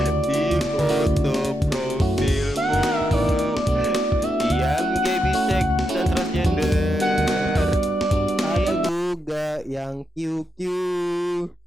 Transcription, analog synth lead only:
0.00 1.72 D5 medium
2.57 2.97 F#5 loud
2.97 3.08 E5 loud
3.12 4.25 D5 loud
4.23 4.53 E5 medium
4.51 6.45 F#5 loud
7.01 7.58 F#5 loud
7.57 8.69 D5 loud
8.68 8.89 E5 medium

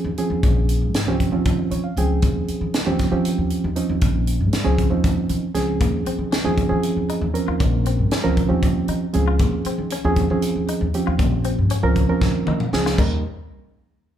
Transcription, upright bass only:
0.04 0.16 D#2 medium
0.30 0.41 D#2 medium
0.43 0.83 A#1 medium
0.81 1.03 G#2 medium
1.07 1.29 C#2 medium
1.33 1.65 D#2 medium
1.71 1.82 D#3 medium
1.97 2.18 C#2 medium
2.23 2.44 D#2 medium
2.49 muted upright bass stroke soft
2.61 2.72 D#3 medium
2.87 3.08 D#2 medium
3.12 3.23 D#3 medium
3.38 3.49 D#2 medium
3.64 3.75 D#2 medium
3.89 4.00 D#2 medium
4.02 4.42 A#1 medium
4.40 4.62 G#2 medium
4.66 4.87 C#2 medium
4.91 5.23 D#2 medium
5.30 5.41 D#3 medium
5.54 5.77 C#2 medium
5.81 6.02 D#2 medium
6.06 muted upright bass stroke soft
6.18 6.30 D#3 medium
6.44 6.66 D#2 medium
6.71 6.82 D#3 medium
6.97 7.07 D#2 medium
7.21 7.33 D#2 loud
7.48 7.59 D#2 medium
7.60 8.00 A#1 loud
7.99 8.20 G#2 medium
8.25 8.46 C#2 medium
8.50 8.82 D#2 medium
8.88 8.99 D#3 medium
9.15 9.36 C#2 loud
9.40 9.61 D#2 medium
9.66 muted upright bass stroke soft
9.78 9.89 D#3 medium
10.04 10.26 D#2 loud
10.30 10.41 D#3 medium
10.56 10.66 D#2 medium
10.81 10.92 D#2 medium
11.07 11.18 D#2 loud
11.19 11.60 A#1 loud
11.58 11.80 G#2 medium
11.83 12.05 C#2 medium
12.09 12.41 D#2 medium
12.47 12.58 D#3 medium
12.73 12.94 C#2 loud
12.98 13.22 D#2 medium

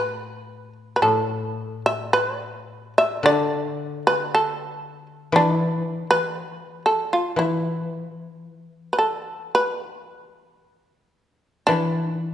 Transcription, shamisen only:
0.00 0.73 B4 medium
0.96 1.02 B4 soft
1.02 1.81 A4 medium
1.86 2.12 E5 medium
2.13 2.38 B4 medium
2.38 2.93 D5 medium
2.98 3.23 E5 medium
3.26 4.02 D5 medium
4.07 4.31 B4 medium
4.35 5.06 A4 medium
5.36 5.57 D4 medium
5.57 6.06 E4 medium
6.11 6.82 B4 medium
6.86 7.10 A4 medium
7.13 7.37 F4 medium
7.39 8.96 E4 medium
8.93 8.98 B4 soft
8.99 9.51 A4 medium
9.55 11.65 B4 medium
11.67 12.04 D4 medium
12.04 12.27 D#4 medium
12.27 12.34 E4 medium

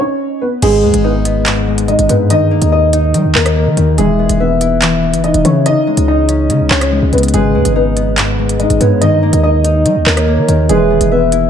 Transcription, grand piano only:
0.00 0.39 C#4 medium
0.00 0.39 C#5 medium
0.41 0.62 B3 medium
0.41 0.61 B4 medium
0.62 1.02 G#3 medium
0.62 1.02 G#4 loud
1.04 1.85 B3 medium
1.04 1.84 B4 medium
1.88 2.08 D#4 medium
1.88 2.08 D#5 medium
2.09 2.29 B3 medium
2.09 2.29 B4 medium
2.30 2.70 D#4 medium
2.30 2.70 D#5 loud
2.72 3.32 D#4 medium
2.72 3.31 D#5 medium
3.35 3.95 A#3 medium
3.35 3.94 A#4 medium
3.98 4.38 G#3 medium
3.98 4.37 G#4 loud
4.40 5.20 B3 medium
4.40 5.20 B4 medium
5.24 5.44 D#4 medium
5.24 5.44 D#5 medium
5.45 5.65 C#4 medium
5.45 5.65 C#5 medium
5.66 6.06 D#4 medium
5.66 6.05 D#5 loud
6.08 6.67 D#4 medium
6.08 6.67 D#5 medium
6.71 7.11 C#4 medium
6.71 7.10 C#5 medium
7.13 7.33 B3 medium
7.13 7.32 B4 medium
7.34 7.74 G#3 medium
7.34 7.73 G#4 loud
7.76 8.56 B3 medium
7.76 8.56 B4 medium
8.60 8.80 D#4 medium
8.60 8.79 D#5 medium
8.81 9.01 B3 medium
8.81 9.00 B4 medium
9.01 9.41 D#4 medium
9.01 9.41 D#5 loud
9.43 10.03 D#4 medium
9.43 10.03 D#5 medium
10.06 10.66 A#3 medium
10.06 10.66 A#4 medium
10.69 11.09 G#3 medium
10.69 11.09 G#4 loud
11.12 11.49 B3 medium
11.12 11.49 B4 medium

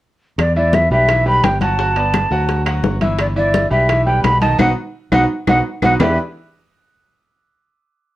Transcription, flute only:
0.39 0.55 D5 medium
0.57 0.76 D5 medium
0.74 0.91 E5 medium
0.92 1.24 E5 medium
1.27 1.45 B5 loud
1.44 1.61 G5 medium
1.61 2.62 A5 loud
3.20 3.26 D5 medium
3.37 3.69 D5 medium
3.71 4.04 E5 medium
4.06 4.23 G5 medium
4.24 4.40 B5 loud
4.41 4.58 A5 medium
4.60 4.71 F#5 medium
5.13 5.24 F#5 loud
5.49 5.59 F#5 medium
5.83 5.94 F#5 medium
6.01 6.17 E5 medium

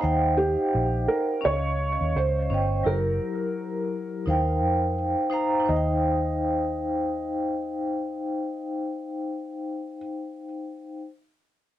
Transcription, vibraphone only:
0.00 1.28 D#4 medium
0.00 1.28 C5 medium
0.00 0.22 D#5 medium
0.00 1.29 F5 medium
0.00 0.21 F#5 medium
0.04 1.30 G5 loud
1.41 2.37 C#4 medium
1.41 2.38 C#5 medium
1.41 2.39 D#5 medium
1.45 2.39 F5 medium
2.50 2.81 C#4 medium
2.50 2.82 C5 medium
2.50 2.83 D#5 medium
2.54 2.84 G5 medium
2.83 4.11 F#3 medium
2.83 4.11 E4 medium
2.83 4.12 G4 medium
2.83 4.13 A#4 medium
4.26 5.21 D#4 medium
4.26 5.22 C5 medium
4.26 5.22 F5 medium
4.30 5.23 G5 medium
5.30 5.59 D#4 medium
5.30 5.63 C5 medium
5.30 5.64 F5 medium
5.34 5.65 A#5 loud
5.60 9.92 D#4 medium
5.66 9.95 C5 medium
5.71 9.97 F5 medium
5.76 10.00 G5 medium

